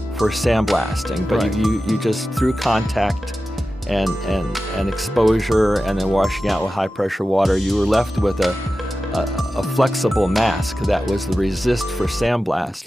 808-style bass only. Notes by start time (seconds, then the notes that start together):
Already playing: C2
0.44 C2
0.92 C2
1.40 C2
1.65 C2
1.89 C3
2.37 C2
2.86 C2
3.10 C2
3.58 G1
3.82 G1
4.31 G1
4.79 G1
5.03 D3
5.15 G1
5.27 G1
5.52 F1
5.76 F1
6.24 F1
7.45 C2
7.69 C2
8.18 C2
8.66 C2
9.15 C2
9.39 C2
9.63 C3
10.11 C2
10.60 C2
10.84 C2
11.32 G1
11.57 G1
12.05 G1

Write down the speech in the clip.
for sandblasting. But Right. you, you you just through contact and and and exposure and then washing out with high pressure water, you were left with a a, a flexible mask that was the resist for sandblasting.